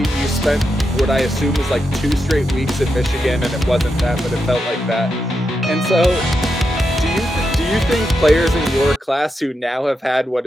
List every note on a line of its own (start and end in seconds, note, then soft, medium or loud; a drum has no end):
0.04 0.38 E1 medium
0.04 0.22 E3 medium
0.04 0.22 G#3 medium
0.04 0.23 B3 medium
0.04 kick loud
0.04 open hi-hat medium
0.04 crash medium
0.23 0.40 E3 medium
0.23 0.40 G#3 medium
0.42 0.59 E1 medium
0.42 0.59 E3 medium
0.42 0.59 G#3 medium
0.42 snare loud
0.42 open hi-hat medium
0.61 0.78 A1 medium
0.61 0.78 E3 medium
0.61 0.78 G#3 medium
0.61 kick medium
0.79 0.97 E1 medium
0.79 0.96 E3 medium
0.79 0.97 G#3 medium
0.79 kick medium
0.79 open hi-hat soft
0.99 1.16 E1 medium
0.99 1.15 E3 medium
0.99 1.16 G#3 medium
0.99 kick medium
1.18 1.51 F1 medium
1.18 1.35 E3 medium
1.18 1.35 G#3 medium
1.18 snare loud
1.18 open hi-hat medium
1.36 1.53 E3 medium
1.36 1.53 G#3 medium
1.55 1.72 F#2 medium
1.55 1.72 C#3 medium
1.55 1.73 F#3 medium
1.55 kick loud
1.55 open hi-hat soft
1.73 1.90 F#2 medium
1.73 1.90 C#3 medium
1.92 2.09 F#1 medium
1.92 2.09 F#2 medium
1.92 2.10 C#3 medium
1.92 snare loud
1.92 open hi-hat medium
2.11 2.29 F#1 medium
2.11 2.28 F#2 medium
2.11 2.28 C#3 medium
2.11 kick medium
2.30 2.64 F#1 medium
2.30 2.47 F#2 medium
2.30 2.47 C#3 medium
2.30 kick medium
2.30 open hi-hat soft
2.49 2.66 F#2 medium
2.49 2.66 C#3 medium
2.49 kick medium
2.68 2.85 F#1 medium
2.68 2.85 F#2 medium
2.68 2.85 C#3 medium
2.68 snare loud
2.68 open hi-hat medium
2.86 3.03 C2 loud
2.86 3.03 F#2 medium
2.86 3.03 C#3 medium
3.04 3.39 C#2 medium
3.04 3.22 C#3 medium
3.04 3.23 E3 medium
3.04 3.23 G#3 medium
3.04 kick loud
3.04 open hi-hat medium
3.23 3.41 C#3 medium
3.23 3.41 E3 medium
3.42 3.60 C#2 medium
3.42 3.59 C#3 medium
3.42 3.59 E3 medium
3.42 snare loud
3.42 open hi-hat medium
3.61 3.79 F#2 medium
3.61 3.78 C#3 medium
3.61 3.78 E3 loud
3.61 kick medium
3.80 3.97 C#2 medium
3.80 3.97 C#3 medium
3.80 3.97 E3 medium
3.80 kick loud
3.80 open hi-hat medium
3.98 4.16 C#2 medium
3.98 4.16 C#3 medium
3.98 4.16 E3 medium
3.98 kick medium
4.17 4.51 A1 medium
4.17 4.34 C#3 medium
4.17 4.34 E3 medium
4.17 snare loud
4.17 open hi-hat medium
4.36 4.53 C#3 medium
4.36 4.53 E3 medium
4.55 4.73 B2 medium
4.55 4.73 F#3 medium
4.55 4.73 B3 medium
4.74 4.90 B2 medium
4.74 4.91 F#3 medium
4.91 5.09 B2 medium
4.91 5.09 F#3 medium
5.11 5.28 B2 medium
5.11 5.28 F#3 medium
5.30 5.47 B2 medium
5.30 5.47 F#3 medium
5.49 5.65 B2 medium
5.49 5.65 F#3 medium
5.64 5.84 B2 medium
5.64 5.84 F#3 medium
5.64 5.84 D#5 medium
5.85 6.02 B2 medium
5.85 6.03 F#3 medium
5.85 6.03 D#5 medium
6.03 6.16 E1 loud
6.03 6.21 E2 loud
6.03 6.21 B2 loud
6.03 6.22 E3 medium
6.03 6.23 E3 loud
6.03 6.23 G#3 loud
6.03 6.23 B3 medium
6.03 6.24 E4 loud
6.03 6.21 E5 loud
6.03 kick loud
6.03 crash loud
6.21 6.34 E1 medium
6.21 6.40 E2 medium
6.21 6.40 B2 medium
6.21 6.40 E3 medium
6.21 6.42 E3 loud
6.21 6.41 G#3 medium
6.21 6.42 B3 medium
6.21 6.42 E4 medium
6.21 6.74 F#5 loud
6.33 kick medium
6.40 6.52 E1 medium
6.40 6.59 E2 medium
6.40 6.59 B2 medium
6.40 6.59 E3 medium
6.40 6.60 E3 medium
6.40 6.60 G#3 medium
6.40 6.60 B3 loud
6.40 6.61 E4 loud
6.40 snare loud
6.40 open hi-hat medium
6.59 6.72 E1 medium
6.59 6.76 E2 medium
6.59 6.77 B2 medium
6.59 6.77 E3 medium
6.59 6.79 E3 medium
6.59 6.77 G#3 medium
6.59 6.78 B3 loud
6.59 6.79 E4 loud
6.59 kick medium
6.77 6.91 E1 medium
6.77 6.95 E2 medium
6.77 6.96 B2 loud
6.77 6.96 E3 loud
6.77 6.97 E3 loud
6.77 6.96 G#3 loud
6.77 6.96 B3 medium
6.77 6.98 E4 loud
6.77 7.06 E5 medium
6.77 kick loud
6.77 open hi-hat medium
6.96 7.09 E1 medium
6.96 7.13 E2 medium
6.96 7.15 B2 medium
6.96 7.15 E3 medium
6.96 7.16 E3 loud
6.96 7.15 G#3 medium
6.96 7.15 B3 medium
6.96 7.17 E4 medium
6.96 kick medium
7.06 7.15 G#5 medium
7.15 7.28 E1 loud
7.15 7.32 E2 medium
7.15 7.33 B2 loud
7.15 7.33 E3 medium
7.15 7.34 E3 medium
7.15 7.34 G#3 medium
7.15 7.34 B3 loud
7.15 7.36 E4 medium
7.15 7.42 G#5 loud
7.15 snare loud
7.15 open hi-hat medium
7.34 7.46 E1 loud
7.34 7.51 E2 medium
7.34 7.52 B2 medium
7.34 7.52 E3 medium
7.34 7.54 E3 medium
7.34 7.52 G#3 medium
7.34 7.53 B3 medium
7.34 7.54 E4 medium
7.43 7.82 E5 loud
7.52 7.65 E1 loud
7.52 7.70 E2 loud
7.52 7.71 B2 loud
7.52 7.72 E3 medium
7.52 7.72 E3 loud
7.52 7.72 G#3 loud
7.52 7.73 B3 loud
7.52 7.74 E4 loud
7.52 kick loud
7.52 open hi-hat medium
7.71 7.84 E1 medium
7.71 7.88 E2 medium
7.71 7.89 B2 loud
7.71 7.89 E3 medium
7.71 7.90 E3 loud
7.71 7.89 G#3 medium
7.71 7.90 B3 medium
7.71 7.92 E4 medium
7.80 7.89 C#5 medium
7.80 kick medium
7.89 8.02 E1 medium
7.89 8.08 E2 medium
7.89 8.09 B2 loud
7.89 8.09 E3 loud
7.89 8.10 E3 loud
7.89 8.08 G#3 loud
7.89 8.09 B3 loud
7.89 8.10 E4 medium
7.89 8.46 B4 loud
7.89 snare loud
7.89 open hi-hat medium
8.09 8.22 E1 medium
8.09 8.25 E2 medium
8.09 8.26 B2 medium
8.09 8.27 E3 medium
8.09 8.28 E3 medium
8.09 8.27 G#3 loud
8.09 8.28 B3 loud
8.09 8.29 E4 loud
8.09 kick loud
8.27 8.40 E1 medium
8.27 8.45 E2 loud
8.27 8.46 B2 loud
8.27 8.46 E3 medium
8.27 8.48 E3 loud
8.27 8.46 G#3 loud
8.27 8.46 B3 loud
8.27 8.48 E4 loud
8.27 kick loud
8.27 open hi-hat medium
8.46 8.59 E1 medium
8.46 8.64 E2 medium
8.46 8.65 B2 loud
8.46 8.65 E3 medium
8.46 8.66 E3 loud
8.46 8.64 G#3 medium
8.46 8.65 B3 loud
8.46 8.66 E4 medium
8.46 8.61 A4 loud
8.46 kick loud
8.62 8.76 E1 medium
8.62 8.82 E2 medium
8.62 8.83 E3 medium
8.62 8.83 G#3 medium
8.62 8.80 B4 loud
8.62 open hi-hat medium
8.66 8.83 B2 medium
8.66 8.84 E3 loud
8.66 8.84 B3 loud
8.66 8.85 E4 loud
8.66 snare loud
8.80 8.95 E1 medium
8.80 8.96 E2 medium
8.80 8.96 B2 medium
8.80 8.96 E3 medium
8.80 8.96 G#3 medium
8.80 8.96 C#5 medium
8.85 8.96 E3 medium
8.85 8.96 B3 medium
8.85 8.96 E4 medium